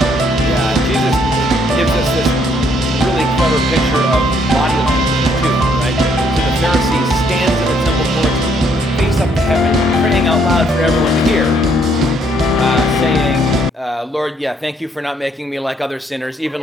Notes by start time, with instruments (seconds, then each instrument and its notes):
Already playing: overdriven electric guitar C3, analog synth pad G4 C5 E5 C6
0.01 picked electric bass C2, overdriven electric guitar E3 G3 C4 E4, trumpet D4, upright piano D5, kick, snare, ride, shaker
0.19 picked electric bass C2, overdriven electric guitar G3 C4 E4, trumpet E4, upright piano E5, ride, shaker
0.38 picked electric bass C2, overdriven electric guitar C3 E3 A3 C4 E4, analog synth pad A4 C6, kick, ride, shaker
0.57 picked electric bass C2, overdriven electric guitar A3 C4 E4, ride, shaker
0.75 picked electric bass C2, overdriven electric guitar C3 E3 A3 C4 E4, kick, snare, ride, shaker
0.94 picked electric bass C3, trumpet G4, upright piano G5, ride, shaker
1.12 picked electric bass C2, trumpet A4, upright piano A5, kick, ride, shaker
1.32 picked electric bass C2, overdriven electric guitar A3 C4 E4, trumpet A4, upright piano A5, ride, shaker
1.50 picked electric bass A2, overdriven electric guitar E3 A3 C4 E4, kick, snare, ride, shaker
1.68 picked electric bass C2, overdriven electric guitar A3 C4 E4, trumpet D4, upright piano D5, ride, shaker
1.87 picked electric bass C2, overdriven electric guitar C3 E3 A3 C4 E4, kick, ride, shaker
2.06 picked electric bass C2, overdriven electric guitar A3 C4 E4, trumpet E4, upright piano E5, ride, shaker
2.16 shaker
2.25 picked electric bass C2, overdriven electric guitar C3 E3 A3 C4 E4, kick, snare, ride, shaker
2.43 picked electric bass C2, ride, shaker
2.54 shaker
2.63 picked electric bass C2, kick, ride, shaker
2.81 picked electric bass C2, overdriven electric guitar A3 C4 E4, ride, shaker
2.99 picked electric bass C2, overdriven electric guitar E3 A3 C4 E4, trumpet G4, upright piano G5, kick, snare, ride, shaker
3.19 picked electric bass C2, overdriven electric guitar A3 C4 E4, trumpet A4, upright piano A5, ride, shaker
3.37 picked electric bass C2, overdriven electric guitar C3 E3 G3 C4 E4, analog synth pad G4, trumpet C5, upright piano C6, kick, crash, shaker
3.56 picked electric bass C2, overdriven electric guitar G3 C4 E4, ride, shaker
3.75 picked electric bass C2, overdriven electric guitar C3 E3 G3 C4 E4, kick, snare, ride, shaker
3.93 picked electric bass C3, clean electric guitar C4 E4, trumpet D5, upright piano D6, ride, shaker
3.98 clean electric guitar G3
4.12 picked electric bass C2, trumpet C5, upright piano C6, kick, ride, shaker
4.31 picked electric bass C2, overdriven electric guitar G3 C4 E4, ride, shaker
4.40 shaker
4.49 picked electric bass A2, overdriven electric guitar E3 G3 C4 E4, trumpet G4, upright piano G5, kick, snare, ride, shaker
4.68 picked electric bass C2, overdriven electric guitar G3 C4 E4, trumpet A4, upright piano A5, ride, shaker
4.86 picked electric bass C2, overdriven electric guitar C3 E3 G3 C4 E4, trumpet C5, upright piano C6, kick, ride, shaker
5.04 picked electric bass C2, overdriven electric guitar G3 C4 E4, ride, shaker
5.23 picked electric bass C2, overdriven electric guitar C3 E3 G3 C4 E4, kick, snare, ride, shaker
5.43 picked electric bass C2, clean electric guitar C4 E4, trumpet D5, upright piano D6, ride, shaker
5.47 clean electric guitar G3
5.61 picked electric bass C2, trumpet C5, upright piano C6, kick, ride, shaker
5.80 picked electric bass C2, overdriven electric guitar G3 C4 E4, ride, shaker
5.98 picked electric bass C2, overdriven electric guitar E3 G3 C4 E4, trumpet E4, upright piano E5, kick, snare, ride, shaker
6.17 picked electric bass C2, overdriven electric guitar G3 C4 E4, trumpet G4, upright piano G5, ride, shaker
6.36 picked electric bass C2, overdriven electric guitar C3 E3 A3 C4 E4, analog synth pad A4 C5 E5, kick, ride, shaker
6.55 picked electric bass C2, overdriven electric guitar A3 C4 E4, ride, shaker
6.64 trumpet A4, upright piano A5
6.74 picked electric bass C2, overdriven electric guitar C3 E3 A3 C4 E4, kick, snare, ride, shaker
6.91 picked electric bass C3, clean electric guitar E4, trumpet B4, upright piano B5, ride, shaker
6.96 clean electric guitar A3 C4
7.10 picked electric bass C2, trumpet A4, upright piano A5, kick, ride, shaker
7.29 picked electric bass C2, overdriven electric guitar A3 C4 E4, ride, shaker
7.47 picked electric bass A2, overdriven electric guitar E3 A3 C4 E4, trumpet D4, upright piano D5, kick, snare, ride, shaker
7.66 picked electric bass C2, overdriven electric guitar A3 C4 E4, trumpet C4, upright piano C5, ride, shaker
7.85 picked electric bass C2, overdriven electric guitar C3 E3 G3 C4 E4, analog synth pad G4 D5 C6, kick, ride, shaker
7.90 clean electric guitar D4
8.04 picked electric bass C2, overdriven electric guitar G3 C4 E4, ride, shaker
8.09 clean electric guitar D4
8.23 picked electric bass C2, overdriven electric guitar C3 E3 G3 C4 E4, kick, snare, ride, shaker
8.27 clean electric guitar D4
8.42 picked electric bass C2, clean electric guitar D4 E4, ride, shaker
8.46 clean electric guitar G3
8.61 picked electric bass C2, kick, snare, shaker
8.80 picked electric bass C2, overdriven electric guitar G3 C4 E4, shaker
8.98 picked electric bass C2, overdriven electric guitar E3 G3 C4 E4, clean electric guitar D4, kick, mid tom, shaker
9.17 picked electric bass C2, overdriven electric guitar G3 C4 E4, clean electric guitar D4, floor tom, shaker
9.36 picked electric bass F1, overdriven electric guitar F2 C3 F3 A3 C4 F4, upright piano E5, kick, closed hi-hat
9.47 upright piano G5
9.55 picked electric bass F1, upright piano F5, closed hi-hat
9.74 picked electric bass F1, kick, snare, closed hi-hat
9.93 picked electric bass F1, upright piano G5, closed hi-hat
10.12 picked electric bass F1, kick, closed hi-hat
10.31 picked electric bass F1, upright piano F5, closed hi-hat
10.50 picked electric bass E2, kick, snare, closed hi-hat
10.67 picked electric bass D#2, overdriven electric guitar D#3 A#3 D#4 F4, upright piano D5, closed hi-hat
10.87 picked electric bass D#2, upright piano D#5, kick, closed hi-hat
11.07 picked electric bass D#2, closed hi-hat
11.25 picked electric bass D#2, kick, snare, closed hi-hat
11.44 picked electric bass D#2, closed hi-hat
11.63 picked electric bass D#2, kick, closed hi-hat
11.82 picked electric bass D#2, closed hi-hat
11.93 snare
12.01 picked electric bass C3, kick, snare, closed hi-hat
12.20 picked electric bass C2, overdriven electric guitar C3 E3 G3 C4 G4, closed hi-hat
12.39 picked electric bass C2, upright piano E5, kick, closed hi-hat
12.58 picked electric bass C2, closed hi-hat
12.77 picked electric bass C2, upright piano G5, kick, snare, closed hi-hat
12.96 picked electric bass C2, closed hi-hat
13.15 picked electric bass C2, upright piano G5, kick, closed hi-hat
13.34 picked electric bass C2, closed hi-hat
13.45 snare
13.53 picked electric bass C2, upright piano E5, kick, snare, closed hi-hat